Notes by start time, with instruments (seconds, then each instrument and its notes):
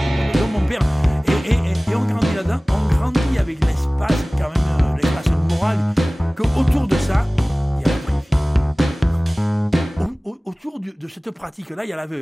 Already playing: picked electric bass C#2
0.34 picked electric bass A1, snare, open hi-hat
0.57 picked electric bass C#2
0.81 picked electric bass D2, kick, open hi-hat
1.04 kick
1.27 picked electric bass D2, snare, open hi-hat
1.51 picked electric bass E2, kick
1.75 open hi-hat
1.87 picked electric bass G#2
2.22 picked electric bass E2, snare, open hi-hat
2.45 picked electric bass E2
2.68 picked electric bass D2, kick, open hi-hat
2.92 kick
3.15 picked electric bass B1, snare, open hi-hat
3.39 kick
3.62 picked electric bass A1, kick, open hi-hat
3.74 picked electric bass C#2
4.09 picked electric bass A1, snare, open hi-hat
4.33 picked electric bass C#2
4.55 picked electric bass D2, kick, open hi-hat
4.79 kick
5.02 picked electric bass D2, snare, open hi-hat
5.26 picked electric bass E2, kick
5.50 open hi-hat
5.62 picked electric bass G#2
5.97 picked electric bass E2, snare, open hi-hat
6.20 picked electric bass E2
6.44 picked electric bass D2, kick, open hi-hat
6.68 kick
6.91 picked electric bass F#1, snare, open hi-hat
7.15 picked electric bass G#1, kick
7.38 picked electric bass A1, kick, open hi-hat
7.49 picked electric bass C#2
7.85 picked electric bass A1, snare, open hi-hat
8.08 picked electric bass C#2
8.32 picked electric bass D2, kick, open hi-hat
8.56 kick
8.78 picked electric bass D2, snare, open hi-hat
9.02 picked electric bass E2, kick
9.26 open hi-hat
9.37 picked electric bass G#2
9.73 picked electric bass E2, snare, open hi-hat
9.97 picked electric bass E2